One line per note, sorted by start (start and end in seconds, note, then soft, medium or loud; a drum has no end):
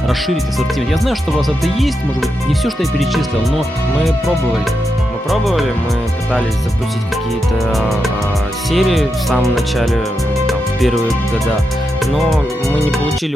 0.00 0.17 C2 medium
0.00 0.62 B3 medium
0.00 1.40 D#4 medium
0.00 0.14 F#4 medium
0.08 2.51 E3 medium
0.08 2.50 G3 medium
0.08 2.51 C4 medium
0.08 0.86 G4 medium
0.08 2.51 G4 medium
0.08 0.66 D#5 medium
0.08 kick loud
0.08 cabasa soft
0.39 0.78 C2 medium
0.39 cabasa medium
0.56 1.75 C5 medium
0.56 cabasa soft
0.70 cross-stick medium
0.70 cabasa soft
0.87 0.96 G1 medium
0.87 1.92 G4 medium
0.87 udu medium
1.00 kick loud
1.00 cabasa medium
1.17 udu medium
1.17 cabasa soft
1.30 1.70 C2 medium
1.30 3.11 C4 medium
1.30 cabasa soft
1.61 3.18 E4 medium
1.61 cabasa medium
1.79 2.16 C2 medium
1.79 kick loud
1.79 cabasa soft
1.92 2.77 G4 medium
1.92 cabasa soft
2.22 2.62 B1 medium
2.22 cross-stick medium
2.22 cabasa medium
2.40 3.20 C5 medium
2.40 cabasa soft
2.53 4.96 B2 medium
2.53 4.96 D#3 medium
2.53 4.96 F#3 medium
2.53 4.96 F#4 medium
2.53 3.47 D#5 loud
2.53 kick loud
2.53 cabasa soft
2.71 3.75 F#4 medium
2.83 3.23 B1 medium
2.83 cabasa medium
3.02 cabasa soft
3.14 5.01 B3 medium
3.14 cross-stick medium
3.14 cabasa soft
3.32 3.41 F#1 medium
3.45 5.07 D#4 medium
3.45 4.69 E5 loud
3.45 kick loud
3.45 cabasa medium
3.63 udu medium
3.63 cabasa soft
3.76 4.15 B1 medium
3.76 4.54 F#4 medium
3.76 cabasa soft
4.06 kick medium
4.06 cabasa medium
4.23 4.61 B1 medium
4.23 5.35 B4 medium
4.23 cabasa soft
4.37 cabasa soft
4.54 6.01 F#4 medium
4.67 5.06 A1 medium
4.67 6.82 C5 loud
4.67 cross-stick medium
4.67 cabasa medium
4.85 cabasa soft
4.98 7.41 E3 medium
4.98 6.81 A3 medium
4.98 7.41 A3 medium
4.98 7.41 C4 medium
4.98 7.41 G4 medium
4.98 kick loud
4.98 cabasa soft
5.28 5.68 A1 loud
5.28 7.09 C4 medium
5.28 cabasa medium
5.46 cabasa soft
5.59 6.38 E4 medium
5.59 cross-stick medium
5.59 cabasa soft
5.77 5.86 E2 medium
5.77 udu medium
5.90 kick loud
5.90 cabasa medium
6.07 7.49 G4 medium
6.07 udu medium
6.07 cabasa soft
6.20 6.69 A1 medium
6.20 cabasa soft
6.38 7.80 E4 medium
6.51 kick medium
6.51 cabasa medium
6.68 7.12 A2 medium
6.68 kick loud
6.68 udu medium
6.68 cabasa soft
6.82 8.81 A3 medium
6.82 cabasa soft
7.12 7.34 A1 loud
7.12 7.49 C4 medium
7.12 7.44 A4 medium
7.12 cross-stick medium
7.12 cabasa medium
7.30 cabasa soft
7.42 9.85 B2 medium
7.42 9.85 D#3 medium
7.42 9.85 F#3 medium
7.42 9.26 B3 medium
7.42 9.85 F#4 medium
7.42 8.03 B4 loud
7.42 kick loud
7.42 closed hi-hat medium
7.42 impact medium
7.42 cabasa soft
7.60 closed hi-hat soft
7.60 cabasa soft
7.73 8.13 B1 medium
7.73 9.36 D#4 medium
7.73 cabasa medium
7.91 closed hi-hat soft
7.91 cabasa soft
8.04 8.83 F#4 medium
8.04 8.61 D#5 medium
8.04 cross-stick medium
8.04 closed hi-hat medium
8.04 cabasa soft
8.21 8.30 F#1 medium
8.21 closed hi-hat soft
8.21 cabasa soft
8.35 kick loud
8.35 cabasa medium
8.52 9.75 B4 medium
8.52 closed hi-hat soft
8.52 cabasa soft
8.65 9.04 B1 medium
8.65 9.15 D#5 loud
8.65 closed hi-hat medium
8.65 cabasa soft
8.83 9.94 F#4 medium
8.83 closed hi-hat soft
8.83 cabasa soft
8.96 kick loud
8.96 cabasa medium
9.13 9.50 B1 medium
9.13 9.59 C5 medium
9.13 closed hi-hat soft
9.13 cabasa soft
9.27 10.42 B3 medium
9.27 closed hi-hat medium
9.27 cabasa soft
9.44 closed hi-hat soft
9.44 cabasa soft
9.57 9.96 C2 medium
9.57 11.19 D#4 medium
9.57 9.89 B4 medium
9.57 cross-stick medium
9.57 cabasa medium
9.75 cabasa soft
9.87 12.30 E3 medium
9.87 12.30 G3 medium
9.87 12.30 C4 medium
9.87 12.30 G4 medium
9.87 10.66 G4 medium
9.87 10.18 C5 loud
9.87 kick loud
9.87 closed hi-hat medium
9.87 cabasa soft
10.05 closed hi-hat soft
10.05 cabasa soft
10.18 10.57 C2 medium
10.18 11.98 C5 loud
10.18 cabasa medium
10.36 11.55 C5 medium
10.36 closed hi-hat soft
10.36 cabasa soft
10.49 cross-stick medium
10.49 closed hi-hat medium
10.49 cabasa soft
10.66 10.75 G1 medium
10.66 11.71 G4 medium
10.66 closed hi-hat soft
10.66 cabasa soft
10.80 kick loud
10.80 cabasa medium
10.97 closed hi-hat soft
10.97 cabasa soft
11.10 11.49 C2 medium
11.10 12.90 C4 medium
11.10 closed hi-hat medium
11.10 cabasa soft
11.28 closed hi-hat soft
11.28 cabasa soft
11.41 12.97 E4 medium
11.41 cabasa medium
11.58 11.96 C2 medium
11.58 kick loud
11.58 closed hi-hat soft
11.58 cabasa soft
11.71 12.56 G4 medium
11.71 closed hi-hat medium
11.71 cabasa soft
11.89 closed hi-hat soft
11.89 cabasa soft
12.02 12.41 B1 medium
12.02 12.35 C5 loud
12.02 cross-stick medium
12.02 cabasa medium
12.19 13.00 C5 medium
12.19 cabasa soft
12.32 13.18 D#3 medium
12.32 13.18 B3 medium
12.32 12.95 B4 loud
12.32 13.18 F#5 loud
12.32 kick loud
12.32 closed hi-hat medium
12.32 cabasa soft
12.50 13.18 F#4 medium
12.50 closed hi-hat soft
12.50 cabasa soft
12.63 13.02 B1 loud
12.63 cabasa medium
12.81 closed hi-hat soft
12.81 cabasa soft
12.94 13.18 B3 medium
12.94 13.18 G4 medium
12.94 cross-stick medium
12.94 closed hi-hat medium
12.94 cabasa soft
13.11 13.18 F#1 loud
13.11 closed hi-hat soft
13.11 cabasa soft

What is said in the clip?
расширить ассортимент. Я знаю, что у вас это есть, может быть, не все, что я перечислил, но... Мы пробовали. Мы пробовали, мы пытались запустить какие-то э, серии в самом начале, э, там, в первые года, но мы не получили